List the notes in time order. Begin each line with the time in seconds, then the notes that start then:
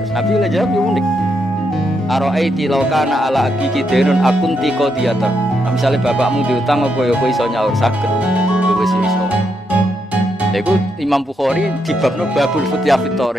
0.08 A2 E3 E5
0.23 G#3 C#4 E4
0.47 F#3 C4 D#4
0.61 G#2 F#5
0.76 F#3 C4 D#4
0.87 G#5
1.01 G#5
1.18 G#2 D#3 F#3 C4 D#4
1.56 F#3 C4 D#4
1.71 G#2 D#3 F#3 C4 D#4 F#5
1.99 F#3 G#3 C4 D#4
2.26 D#3 F#3
2.41 F#3 C4 D#4
2.53 D#3
2.65 B3 E4 G#4
2.80 C#3 E4 B4 C#5 E5
2.94 B3 E4 G#4
3.05 E4 B4 C#5 E5 G#5
3.18 G#5
3.33 G#2 F3 B3 E4 G#4 F#5
3.48 B4 C#5 E5
3.59 E4 B4 C#5 E5
3.72 B3 E4 G#4 B4 C#5 D#5 E5
3.86 F#3 F#4 B4 E5 F#5
4.01 F#4 B4 E5 F#5
4.14 B3 E4 F#4 G#4 B4 E5 F#5
4.27 F#4 B4 E5 F#5
4.43 C3
4.56 B3 E4 G#4 B4 E5 F#5
4.68 F#4 B4 E5 F#5
4.82 B4 E5 F#5
4.95 B2 F#3 A3 E4 A4 B4 E5
5.11 F#3 A3 E4
5.21 E4 A4 B4 E5 G#5
5.35 G#5
5.50 F#2 B2 F#3 A3 E4 F#5
5.65 A4 B4 E5
5.77 E4 A4 B4 E5
5.90 E3 G#3 D#4 A4 B4 E5
6.05 B2 E4 G#4 B4 D#5 G#5
6.19 E4 G#4 B4 D#5
6.31 E3 G#3 D#4 E4 G#4 B4 D#5
6.44 E4 G#4 B4 D#5
6.58 B2
6.72 E3 G#3 D#4 G#4 B4 D#5
6.84 E4 G#4 B4 D#5
6.97 B3 E4 F#4 G#4 B4 D#5
7.12 C#3 E4 B4 C#5 E5 G#5
7.27 B3 E4 F#4
7.39 E4 B4 C#5 E5 B5
7.53 B5
7.68 G#2 C#3 B3 E4 F#4 A5
7.80 B4 C#5 E5
7.93 E4 B4 C#5 E5 G#5
8.06 A3 E4 G#4 B4 C#5 E5
8.21 F#3 E4 A4 C#5 F#5 A5
8.35 E4 A4 C#5 F#5
8.47 A3 E4 G#4 A4 C#5 F#5 C#6
8.60 E4 A4 C#5 F#5 C#6
8.76 C#3 F#3 B5
8.91 A3 E4 G#4 A4 C#5 F#5
9.02 E4 A4 C#5 F#5 A5
9.16 A4 C#5 F#5
9.30 G#2 F#3 G#3 C#4 F#4 G#4 C#5 G#5
9.69 G#2 F#3 G#3 C#4 F#4 G#4 C#5 G#5
10.11 G#2 F#3 G#3 C#4 F#4 G#4 C#5 G#5
10.40 G#2 F#3 G#3 C#4 F#4 G#4 C#5 G#5
10.65 G#2 F#3 G#3 C#4 F#4 G#4 C#5 G#5
11.49 E3 G#3 C#4 E4 F#4 G#4 C#5 E5
11.63 G#4 C#5 E5
11.76 muted cavaquinho stroke
11.88 G#3 C#4 F#4 G#4 A#4 C#5 E5
12.02 B2 B4
12.15 G#3 C#4 F#4 C#5 E5
12.19 G#4
12.28 E4 G#4 C#5 G#5
12.32 E5
12.41 C#5 E5 B5
12.45 G#4
12.56 F#3 B3 E4 A4 B4 E5 A5
12.70 B4 E5 F#5
12.85 muted cavaquinho stroke
12.96 B3 E4 A4 B4 E5
13.11 G3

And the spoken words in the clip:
Terus Nabi lah jawab ya unik. Aro'aiti laukana ala abiki denun akunti tahu. Nah misalnya bapakmu diutang apa ya kowe iso nyaur saged. Ya wis ya iso. Ya iku Imam Bukhari di babno babul futya fitor.